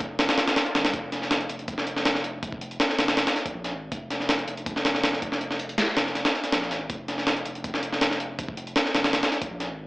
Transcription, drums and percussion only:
0.00 kick loud
0.00 closed hi-hat medium
0.19 snare loud
0.19 closed hi-hat medium
0.29 snare loud
0.29 closed hi-hat medium
0.38 snare loud
0.38 closed hi-hat medium
0.48 snare loud
0.48 closed hi-hat medium
0.56 snare loud
0.56 closed hi-hat medium
0.66 closed hi-hat soft
0.75 snare loud
0.75 closed hi-hat medium
0.85 snare loud
0.85 closed hi-hat medium
0.94 kick loud
0.94 closed hi-hat medium
1.12 snare soft
1.12 closed hi-hat medium
1.22 snare soft
1.31 snare loud
1.31 closed hi-hat medium
1.41 closed hi-hat soft
1.49 closed hi-hat medium
1.59 closed hi-hat soft
1.68 kick loud
1.68 closed hi-hat medium
1.78 snare medium
1.87 closed hi-hat medium
1.97 snare medium
2.05 snare loud
2.05 closed hi-hat medium
2.15 snare medium
2.24 closed hi-hat medium
2.43 kick loud
2.43 closed hi-hat medium
2.52 kick loud
2.61 closed hi-hat medium
2.71 closed hi-hat soft
2.80 snare loud
2.80 closed hi-hat medium
2.90 snare medium
2.99 snare loud
2.99 closed hi-hat medium
3.08 snare loud
3.08 closed hi-hat medium
3.17 snare loud
3.17 closed hi-hat medium
3.27 snare loud
3.27 closed hi-hat medium
3.36 snare soft
3.36 closed hi-hat medium
3.46 kick loud
3.46 closed hi-hat medium
3.64 snare soft
3.64 closed hi-hat medium
3.92 kick loud
3.92 closed hi-hat medium
4.10 snare soft
4.10 closed hi-hat medium
4.20 snare soft
4.29 snare loud
4.29 closed hi-hat medium
4.39 closed hi-hat soft
4.48 closed hi-hat medium
4.57 closed hi-hat soft
4.66 kick loud
4.66 closed hi-hat medium
4.76 snare medium
4.85 snare loud
4.85 closed hi-hat medium
4.95 snare medium
5.04 snare loud
5.04 closed hi-hat medium
5.13 snare soft
5.22 kick loud
5.22 closed hi-hat medium
5.32 snare medium
5.41 closed hi-hat medium
5.51 snare soft
5.59 closed hi-hat medium
5.69 closed hi-hat soft
5.78 snare loud
5.78 closed hi-hat medium
5.88 snare medium
5.97 snare loud
5.97 closed hi-hat medium
6.07 snare soft
6.15 snare soft
6.15 closed hi-hat medium
6.25 snare loud
6.25 closed hi-hat medium
6.34 snare soft
6.44 snare soft
6.44 closed hi-hat medium
6.52 snare loud
6.52 closed hi-hat medium
6.62 snare soft
6.71 snare soft
6.71 closed hi-hat medium
6.90 kick loud
6.90 closed hi-hat medium
7.08 snare soft
7.08 closed hi-hat medium
7.18 snare soft
7.27 snare loud
7.27 closed hi-hat medium
7.37 closed hi-hat soft
7.46 closed hi-hat medium
7.55 closed hi-hat soft
7.64 kick loud
7.64 closed hi-hat medium
7.74 snare medium
7.83 closed hi-hat medium
7.93 snare medium
8.01 snare loud
8.01 closed hi-hat medium
8.11 snare medium
8.20 closed hi-hat medium
8.39 kick loud
8.39 closed hi-hat medium
8.49 kick loud
8.57 closed hi-hat medium
8.67 closed hi-hat soft
8.76 snare loud
8.76 closed hi-hat medium
8.86 snare medium
8.95 snare loud
8.95 closed hi-hat medium
9.04 snare loud
9.04 closed hi-hat medium
9.13 snare loud
9.13 closed hi-hat medium
9.23 snare loud
9.23 closed hi-hat medium
9.32 snare soft
9.32 closed hi-hat medium
9.42 kick loud
9.42 closed hi-hat medium
9.60 snare soft
9.60 closed hi-hat medium

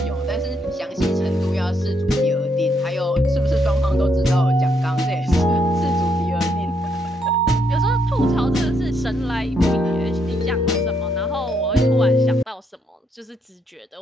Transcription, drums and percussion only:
1.01 brush sweep soft
1.01 snare soft
2.10 brush sweep soft
2.10 snare soft
2.10 hi-hat pedal soft
3.18 brush sweep soft
4.25 brush sweep soft
4.25 snare soft
4.25 hi-hat pedal soft
4.98 snare soft
5.33 brush sweep soft
5.33 snare soft
6.41 brush sweep soft
6.41 snare soft
6.41 hi-hat pedal soft
7.47 brush sweep soft
7.47 snare soft
8.55 brush sweep soft
8.55 snare soft
8.55 hi-hat pedal soft
9.61 brush sweep soft
9.61 snare soft
10.68 brush sweep soft
10.68 snare soft
10.68 hi-hat pedal soft
11.76 brush sweep soft
11.76 snare soft

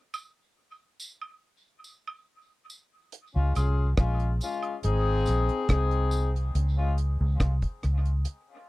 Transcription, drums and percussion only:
0.14 tambourine medium
0.14 high woodblock medium
1.00 tambourine medium
1.22 high woodblock medium
1.84 tambourine soft
2.08 high woodblock medium
2.70 tambourine medium
3.12 closed hi-hat medium
3.55 closed hi-hat medium
3.55 tambourine medium
3.55 high woodblock medium
3.97 kick loud
3.97 cross-stick loud
3.97 closed hi-hat medium
4.20 closed hi-hat soft
4.41 closed hi-hat medium
4.41 tambourine medium
4.63 closed hi-hat soft
4.63 high woodblock medium
4.83 closed hi-hat loud
5.26 closed hi-hat medium
5.26 tambourine soft
5.49 closed hi-hat soft
5.69 kick loud
5.69 cross-stick loud
5.69 closed hi-hat medium
5.91 closed hi-hat soft
6.11 closed hi-hat medium
6.11 tambourine medium
6.36 closed hi-hat soft
6.55 closed hi-hat medium
6.98 closed hi-hat medium
7.40 kick medium
7.40 cross-stick loud
7.40 closed hi-hat medium
7.62 kick medium
7.62 closed hi-hat medium
7.83 cross-stick medium
7.83 closed hi-hat medium
8.05 closed hi-hat soft
8.25 closed hi-hat loud

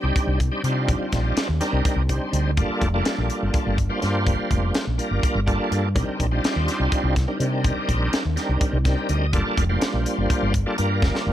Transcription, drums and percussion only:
0.16 kick loud
0.16 closed hi-hat medium
0.40 kick medium
0.40 closed hi-hat medium
0.64 closed hi-hat medium
0.88 kick loud
0.88 closed hi-hat medium
1.12 kick medium
1.12 snare soft
1.12 closed hi-hat medium
1.37 snare loud
1.37 closed hi-hat medium
1.61 snare soft
1.61 closed hi-hat medium
1.85 kick loud
1.85 closed hi-hat medium
2.09 kick medium
2.09 closed hi-hat medium
2.33 closed hi-hat medium
2.57 kick loud
2.57 closed hi-hat medium
2.82 kick medium
2.82 closed hi-hat medium
3.05 snare loud
3.05 closed hi-hat medium
3.30 closed hi-hat medium
3.54 kick loud
3.54 closed hi-hat medium
3.78 kick medium
3.78 closed hi-hat medium
4.02 snare soft
4.02 closed hi-hat medium
4.27 kick loud
4.27 closed hi-hat medium
4.51 kick medium
4.51 closed hi-hat medium
4.74 snare loud
4.74 closed hi-hat medium
4.99 closed hi-hat medium
5.23 kick loud
5.23 closed hi-hat medium
5.48 kick medium
5.48 closed hi-hat medium
5.72 closed hi-hat medium
5.96 kick loud
5.96 closed hi-hat medium
6.20 kick medium
6.20 closed hi-hat medium
6.44 snare loud
6.44 closed hi-hat medium
6.68 snare soft
6.68 closed hi-hat medium
6.92 kick medium
6.92 closed hi-hat medium
7.16 kick medium
7.16 snare soft
7.16 closed hi-hat medium
7.40 closed hi-hat medium
7.64 kick loud
7.64 closed hi-hat medium
7.89 kick medium
7.89 closed hi-hat medium
8.13 snare loud
8.13 closed hi-hat medium
8.37 snare soft
8.37 closed hi-hat medium
8.61 kick loud
8.61 closed hi-hat medium
8.85 kick medium
8.85 snare soft
8.85 closed hi-hat medium
9.09 closed hi-hat medium
9.33 kick loud
9.33 closed hi-hat medium
9.57 kick medium
9.57 closed hi-hat medium
9.82 snare loud
9.82 closed hi-hat medium
10.06 closed hi-hat medium
10.30 kick loud
10.30 closed hi-hat medium
10.54 kick medium
10.54 closed hi-hat medium
10.78 closed hi-hat medium
11.02 kick loud
11.02 snare medium
11.15 snare medium

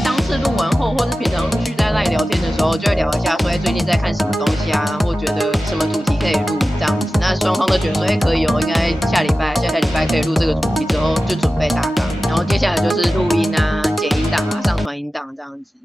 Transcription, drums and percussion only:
0.05 closed hi-hat medium
0.18 kick loud
0.18 snare loud
0.18 closed hi-hat medium
0.45 closed hi-hat medium
0.45 high conga medium
0.59 closed hi-hat medium
0.72 kick loud
0.72 closed hi-hat medium
0.99 closed hi-hat medium
1.12 closed hi-hat medium
1.25 kick loud
1.25 snare loud
1.25 closed hi-hat medium
1.39 closed hi-hat soft
1.52 closed hi-hat medium
1.66 closed hi-hat medium
1.79 kick loud
1.79 closed hi-hat medium
2.06 closed hi-hat medium
2.06 high conga medium
2.19 closed hi-hat medium
2.32 kick loud
2.32 snare loud
2.32 closed hi-hat medium
2.59 closed hi-hat medium
2.59 high conga medium
2.73 closed hi-hat soft
2.86 kick loud
2.86 closed hi-hat medium
3.13 closed hi-hat medium
3.26 closed hi-hat medium
3.39 kick loud
3.39 snare loud
3.39 closed hi-hat medium
3.53 closed hi-hat soft
3.53 high conga medium
3.66 closed hi-hat medium
3.80 closed hi-hat medium
3.80 high conga medium
3.93 kick loud
3.93 closed hi-hat medium
4.20 closed hi-hat medium
4.20 high conga medium
4.33 closed hi-hat soft
4.47 kick loud
4.47 snare loud
4.47 closed hi-hat medium
4.73 closed hi-hat medium
4.73 high conga medium
4.87 closed hi-hat soft
5.00 kick loud
5.00 closed hi-hat medium
5.27 closed hi-hat medium
5.40 closed hi-hat soft
5.54 kick loud
5.54 snare loud
5.54 closed hi-hat medium
5.67 closed hi-hat soft
5.81 closed hi-hat medium
5.94 closed hi-hat soft
6.07 kick loud
6.07 closed hi-hat medium
6.21 snare soft
6.34 closed hi-hat medium
6.34 high conga medium
6.48 closed hi-hat soft
6.61 kick loud
6.61 snare loud
6.61 closed hi-hat medium
6.88 closed hi-hat medium
6.88 high conga medium
7.01 closed hi-hat soft
7.14 kick loud
7.14 closed hi-hat medium
7.41 closed hi-hat medium
7.55 closed hi-hat soft
7.68 kick loud
7.68 snare loud
7.68 closed hi-hat medium
7.81 closed hi-hat soft
7.81 high conga medium
7.95 closed hi-hat medium
8.08 closed hi-hat soft
8.08 high conga medium
8.21 kick loud
8.21 closed hi-hat medium
8.48 closed hi-hat medium
8.48 high conga medium
8.62 closed hi-hat soft
8.75 kick loud
8.75 snare loud
8.75 closed hi-hat medium
9.02 closed hi-hat medium
9.02 high conga medium
9.16 closed hi-hat soft
9.29 kick loud
9.29 closed hi-hat medium
9.56 closed hi-hat medium
9.69 closed hi-hat soft
9.82 kick loud
9.82 snare loud
9.82 closed hi-hat medium
9.96 closed hi-hat soft
10.09 closed hi-hat medium
10.23 closed hi-hat soft
10.36 kick loud
10.36 closed hi-hat medium
10.63 closed hi-hat medium
10.63 high conga medium
10.76 closed hi-hat medium
10.90 kick loud
10.90 snare loud
10.90 closed hi-hat medium
11.16 closed hi-hat medium
11.16 high conga medium
11.30 closed hi-hat soft
11.43 kick loud
11.43 closed hi-hat medium
11.70 closed hi-hat medium
11.83 closed hi-hat soft
11.97 kick loud
11.97 snare loud
11.97 closed hi-hat medium
12.10 closed hi-hat soft
12.10 high conga medium
12.23 closed hi-hat medium
12.37 closed hi-hat medium
12.37 high conga medium
12.50 kick loud
12.50 closed hi-hat medium
12.77 closed hi-hat medium
12.77 high conga medium
12.90 closed hi-hat medium
13.04 kick loud
13.04 snare loud
13.04 closed hi-hat medium
13.30 closed hi-hat medium
13.30 high conga medium
13.44 closed hi-hat medium
13.57 kick loud
13.57 closed hi-hat medium
13.84 closed hi-hat medium
13.98 closed hi-hat medium
14.11 kick loud
14.11 snare loud
14.11 closed hi-hat medium
14.24 closed hi-hat soft
14.38 closed hi-hat medium
14.51 closed hi-hat medium
14.65 kick loud
14.65 closed hi-hat medium
14.78 snare soft

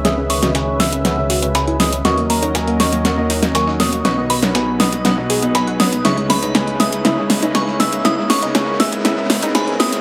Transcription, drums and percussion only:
0.05 snare medium
0.05 closed hi-hat medium
0.30 open hi-hat loud
0.30 open hi-hat medium
0.43 snare soft
0.43 closed hi-hat medium
0.55 snare loud
0.55 closed hi-hat medium
0.80 snare medium
0.80 closed hi-hat medium
0.80 open hi-hat loud
0.93 closed hi-hat medium
1.05 snare medium
1.05 closed hi-hat soft
1.05 closed hi-hat medium
1.30 closed hi-hat medium
1.30 open hi-hat loud
1.43 closed hi-hat medium
1.55 snare loud
1.55 closed hi-hat medium
1.68 closed hi-hat soft
1.80 snare medium
1.80 closed hi-hat medium
1.80 open hi-hat loud
1.93 closed hi-hat medium
2.05 snare medium
2.05 closed hi-hat soft
2.05 closed hi-hat medium
2.18 closed hi-hat soft
2.30 closed hi-hat medium
2.30 open hi-hat loud
2.43 closed hi-hat medium
2.55 snare loud
2.55 closed hi-hat medium
2.68 closed hi-hat soft
2.80 snare medium
2.80 closed hi-hat medium
2.80 open hi-hat loud
2.93 closed hi-hat medium
3.05 snare medium
3.05 closed hi-hat medium
3.05 closed hi-hat soft
3.30 closed hi-hat medium
3.30 open hi-hat loud
3.43 snare medium
3.43 closed hi-hat medium
3.55 snare loud
3.55 closed hi-hat medium
3.55 closed hi-hat soft
3.68 snare soft
3.80 snare medium
3.80 closed hi-hat medium
3.80 open hi-hat loud
3.93 closed hi-hat medium
4.05 snare medium
4.05 closed hi-hat soft
4.05 closed hi-hat medium
4.30 open hi-hat medium
4.30 open hi-hat loud
4.43 snare soft
4.43 snare medium
4.43 closed hi-hat medium
4.55 snare loud
4.55 closed hi-hat medium
4.80 snare medium
4.80 closed hi-hat medium
4.80 open hi-hat loud
4.92 closed hi-hat medium
5.05 snare medium
5.05 closed hi-hat soft
5.05 closed hi-hat medium
5.30 closed hi-hat medium
5.30 open hi-hat loud
5.42 closed hi-hat medium
5.55 snare loud
5.55 closed hi-hat medium
5.55 closed hi-hat soft
5.67 closed hi-hat soft
5.80 snare medium
5.80 closed hi-hat medium
5.80 open hi-hat loud
5.93 closed hi-hat medium
6.05 snare medium
6.05 closed hi-hat medium
6.05 closed hi-hat soft
6.17 closed hi-hat soft
6.30 snare medium
6.30 closed hi-hat medium
6.30 open hi-hat loud
6.42 snare soft
6.42 closed hi-hat medium
6.55 snare loud
6.55 snare medium
6.55 closed hi-hat medium
6.67 closed hi-hat soft
6.80 snare medium
6.80 closed hi-hat medium
6.80 open hi-hat loud
6.93 closed hi-hat medium
7.05 snare medium
7.05 closed hi-hat medium
7.30 snare medium
7.30 closed hi-hat medium
7.30 open hi-hat loud
7.43 closed hi-hat medium
7.55 snare loud
7.55 snare medium
7.55 closed hi-hat medium
7.55 closed hi-hat soft
7.67 snare soft
7.80 snare medium
7.80 closed hi-hat medium
7.80 open hi-hat loud
7.93 closed hi-hat medium
8.05 snare medium
8.05 closed hi-hat medium
8.30 snare medium
8.30 open hi-hat loud
8.30 open hi-hat medium
8.43 snare soft
8.43 closed hi-hat medium
8.55 snare loud
8.55 snare medium
8.55 closed hi-hat medium
8.80 snare medium
8.80 closed hi-hat medium
8.80 open hi-hat loud
8.93 closed hi-hat medium
9.05 snare medium
9.05 closed hi-hat medium
9.30 snare medium
9.30 closed hi-hat medium
9.30 open hi-hat loud
9.43 closed hi-hat medium
9.55 snare loud
9.55 snare medium
9.55 closed hi-hat medium
9.67 closed hi-hat soft
9.80 snare medium
9.80 closed hi-hat medium
9.80 open hi-hat loud
9.93 closed hi-hat medium

